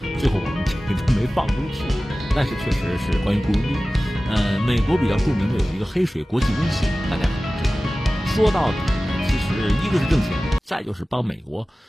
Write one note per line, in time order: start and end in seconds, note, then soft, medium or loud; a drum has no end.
0.00 0.25 E1 medium
0.00 1.28 E2 medium
0.00 0.14 A#4 medium
0.05 1.47 E3 medium
0.14 0.35 G#4 medium
0.14 floor tom medium
0.25 0.44 G#1 medium
0.25 0.65 G#3 medium
0.25 kick medium
0.35 0.45 B4 medium
0.44 0.64 E1 medium
0.44 1.08 D#4 medium
0.44 0.55 C#5 medium
0.44 floor tom medium
0.56 0.66 D#5 medium
0.66 1.05 E1 loud
0.66 1.68 G#3 medium
0.66 0.77 B4 medium
0.66 kick loud
0.66 floor tom medium
0.66 mid tom medium
0.77 0.87 G#4 medium
0.87 1.26 G#4 medium
0.87 1.08 B4 medium
0.87 floor tom medium
0.97 floor tom medium
1.08 1.27 C2 medium
1.08 1.27 D#4 medium
1.08 1.28 D#5 medium
1.08 kick medium
1.08 snare medium
1.18 mid tom medium
1.28 1.86 C#2 medium
1.28 1.49 C#3 medium
1.28 1.48 C#5 medium
1.39 floor tom medium
1.48 2.92 E3 medium
1.48 1.59 B4 medium
1.48 kick medium
1.48 floor tom medium
1.59 1.80 A#4 medium
1.59 floor tom medium
1.69 1.79 G#3 medium
1.79 2.10 B3 soft
1.79 1.89 G#4 medium
1.79 floor tom medium
1.89 2.28 C#2 medium
1.89 2.29 E4 medium
1.89 1.99 F#4 medium
1.89 kick medium
1.89 snare medium
1.99 2.10 A#4 medium
2.10 2.20 G#3 medium
2.10 2.31 B4 medium
2.10 floor tom medium
2.20 2.70 B3 soft
2.20 floor tom medium
2.30 2.50 C#3 medium
2.30 2.40 E4 medium
2.30 2.41 C#5 medium
2.30 kick loud
2.30 floor tom medium
2.30 mid tom medium
2.40 2.92 F#4 soft
2.40 2.50 B4 medium
2.40 floor tom medium
2.51 2.90 E4 medium
2.51 2.62 G#4 medium
2.51 floor tom medium
2.51 mid tom medium
2.61 2.72 E5 medium
2.61 floor tom medium
2.71 2.90 C#3 medium
2.71 2.90 B3 medium
2.71 2.82 B4 medium
2.71 kick medium
2.71 snare medium
2.71 mid tom medium
2.81 2.92 E5 medium
2.81 mid tom medium
2.91 3.54 B1 medium
2.91 4.56 B2 medium
2.91 3.13 B4 medium
3.02 floor tom medium
3.12 4.54 F#3 medium
3.12 3.33 B4 medium
3.12 kick loud
3.12 floor tom medium
3.22 floor tom medium
3.33 3.74 A#3 medium
3.33 3.44 A#4 medium
3.44 3.65 G#4 medium
3.44 floor tom medium
3.54 3.73 D#2 medium
3.54 4.15 D#4 medium
3.54 kick medium
3.64 3.74 B4 medium
3.73 3.93 B1 medium
3.73 4.35 A#3 medium
3.73 3.85 C#5 medium
3.73 floor tom medium
3.85 3.95 D#5 medium
3.94 4.33 B1 loud
3.94 4.55 G#4 medium
3.94 4.05 B4 medium
3.94 kick loud
3.94 floor tom medium
3.94 mid tom medium
4.06 4.16 G#4 medium
4.15 4.55 D#4 medium
4.15 4.36 B4 medium
4.15 floor tom medium
4.26 floor tom medium
4.36 4.55 C#2 medium
4.36 4.45 G#3 medium
4.36 4.57 D#5 medium
4.36 kick medium
4.36 snare medium
4.45 4.56 A#3 soft
4.45 mid tom medium
4.56 5.15 F#1 medium
4.56 5.57 F#2 medium
4.56 4.77 C#5 medium
4.67 floor tom medium
4.77 5.57 F#3 medium
4.77 4.87 A#4 medium
4.77 kick medium
4.77 floor tom medium
4.87 5.09 A#4 medium
4.87 floor tom medium
4.97 5.39 A#3 medium
5.08 5.18 G#4 medium
5.08 floor tom medium
5.18 5.57 F#1 loud
5.18 5.58 C#4 medium
5.18 5.29 F#4 medium
5.18 kick medium
5.18 snare medium
5.29 5.39 A#4 medium
5.39 5.58 A#3 medium
5.39 5.60 B4 medium
5.39 floor tom medium
5.50 floor tom medium
5.59 kick loud
5.59 crash medium
6.40 6.80 F#1 loud
6.40 6.81 F#2 loud
6.40 8.03 F#2 medium
6.40 6.81 C#3 medium
6.40 6.63 E3 loud
6.40 6.62 A#3 loud
6.40 6.61 C#4 loud
6.40 6.62 C#5 loud
6.40 kick loud
6.40 floor tom medium
6.40 crash loud
6.62 6.83 E3 medium
6.62 7.25 G#3 medium
6.62 6.83 A#3 medium
6.62 6.83 C#4 medium
6.62 6.72 D#5 medium
6.62 floor tom medium
6.62 mid tom medium
6.72 6.82 E5 medium
6.72 floor tom medium
6.82 7.21 F#1 medium
6.82 7.22 F#2 loud
6.82 7.23 C#3 loud
6.82 7.04 E3 loud
6.82 7.04 A#3 loud
6.82 7.03 C#4 loud
6.82 7.67 C#4 medium
6.82 7.04 D#5 medium
6.82 kick loud
6.82 snare medium
7.03 7.23 E3 medium
7.03 7.24 A#3 medium
7.03 7.25 C#4 medium
7.03 7.44 E4 medium
7.03 7.14 C#5 medium
7.03 floor tom loud
7.14 7.24 A#4 medium
7.14 floor tom medium
7.23 7.62 E1 loud
7.23 7.64 F#2 loud
7.23 7.64 C#3 medium
7.23 7.45 E3 loud
7.23 8.27 G#3 medium
7.23 7.45 A#3 medium
7.23 7.43 C#4 medium
7.23 7.44 C#5 medium
7.23 kick loud
7.23 floor tom medium
7.44 7.64 E3 medium
7.44 7.66 A#3 medium
7.44 7.66 C#4 medium
7.44 7.86 E4 medium
7.44 7.54 E5 medium
7.54 7.65 G#4 medium
7.64 8.03 C#2 loud
7.64 8.05 C#3 medium
7.64 7.85 E3 medium
7.64 7.85 A#3 medium
7.64 7.84 C#4 medium
7.64 8.48 C#4 medium
7.64 7.84 D#5 medium
7.64 kick loud
7.64 snare medium
7.64 mid tom medium
7.75 floor tom medium
7.84 8.06 E3 medium
7.84 8.06 A#3 medium
7.84 8.07 C#4 medium
7.84 8.66 E4 medium
7.84 7.95 C#5 medium
7.84 floor tom medium
7.84 mid tom medium
7.95 8.06 A#4 medium
8.05 8.44 F#1 loud
8.05 8.44 F#2 medium
8.05 9.47 F#2 medium
8.05 8.45 C#3 medium
8.05 8.26 E3 medium
8.05 8.26 A#3 loud
8.05 8.25 C#4 loud
8.05 8.26 D#5 medium
8.05 kick loud
8.05 floor tom medium
8.26 8.45 E3 medium
8.26 8.87 G#3 medium
8.26 8.47 A#3 medium
8.26 8.47 C#4 medium
8.26 8.36 C#5 medium
8.26 floor tom medium
8.26 mid tom medium
8.36 8.46 G#4 medium
8.36 floor tom medium
8.46 8.84 E1 loud
8.46 8.86 F#2 medium
8.46 8.87 C#3 medium
8.46 8.67 E3 loud
8.46 8.67 A#3 loud
8.46 8.66 C#4 loud
8.46 9.29 C#4 medium
8.46 8.67 C#5 medium
8.46 kick loud
8.46 snare medium
8.67 8.87 E3 medium
8.67 8.88 A#3 medium
8.67 8.88 C#4 medium
8.67 9.07 E4 medium
8.67 8.77 G#4 medium
8.67 floor tom medium
8.77 8.87 C#5 medium
8.77 floor tom medium
8.87 9.28 F#2 loud
8.87 9.25 F#2 loud
8.87 9.27 C#3 loud
8.87 9.08 E3 loud
8.87 9.70 G#3 medium
8.87 9.08 A#3 loud
8.87 9.08 C#4 loud
8.87 9.08 E5 medium
8.87 kick loud
8.87 floor tom medium
9.08 9.28 E3 medium
9.08 9.29 A#3 medium
9.08 9.30 C#4 medium
9.08 9.49 E4 medium
9.08 9.19 C#5 medium
9.08 floor tom medium
9.19 9.29 D#5 medium
9.28 9.47 F#1 loud
9.28 9.48 C#3 medium
9.28 9.48 E3 medium
9.28 9.49 A#3 medium
9.28 9.70 C#4 medium
9.28 9.49 C#4 medium
9.28 9.49 C#5 medium
9.28 kick loud
9.28 snare medium
9.28 mid tom medium
9.39 floor tom medium
9.49 10.06 A#1 medium
9.49 10.58 A#2 medium
9.49 9.68 A#2 medium
9.49 9.69 F3 medium
9.49 9.70 A#3 medium
9.49 9.70 C#4 medium
9.49 9.60 G#4 medium
9.49 floor tom medium
9.49 mid tom medium
9.60 9.69 C#5 medium
9.60 mid tom medium
9.69 10.10 A#2 medium
9.69 9.92 F3 loud
9.69 9.90 A#3 loud
9.69 10.31 C#4 medium
9.69 9.90 C#4 loud
9.69 9.90 C#5 medium
9.69 kick loud
9.69 floor tom medium
9.90 10.10 F3 medium
9.90 10.11 A#3 medium
9.90 10.11 C#4 medium
9.90 10.10 F4 medium
9.90 10.00 D#5 medium
9.90 floor tom medium
9.90 mid tom medium
10.01 10.12 E5 medium
10.01 floor tom medium
10.10 10.49 A#1 medium
10.10 10.50 A#2 loud
10.10 10.32 F3 loud
10.10 10.32 A#3 loud
10.10 10.31 C#4 loud
10.10 10.51 F4 medium
10.10 10.31 D#5 medium
10.10 kick loud
10.10 snare medium
10.31 10.51 F3 medium
10.31 10.52 A#3 medium
10.31 10.52 C#4 medium
10.31 10.58 C#4 medium
10.31 10.42 C#5 medium
10.31 floor tom medium
10.43 10.52 A#4 medium
10.43 floor tom medium
10.51 10.58 G#1 loud
10.51 10.58 A#2 medium
10.51 10.58 F3 medium
10.51 10.58 A#3 loud
10.51 10.58 C#4 loud
10.51 10.58 G#4 medium
10.51 10.58 C#5 medium
10.51 kick loud
10.51 floor tom medium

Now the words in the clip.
最后我们这个就没放出去哈。但是确实是关于雇佣兵。呃，美国比较著名的有一个黑水国际公司，大家可能知道。说到底呢，其实一个是挣钱，再就是帮美国，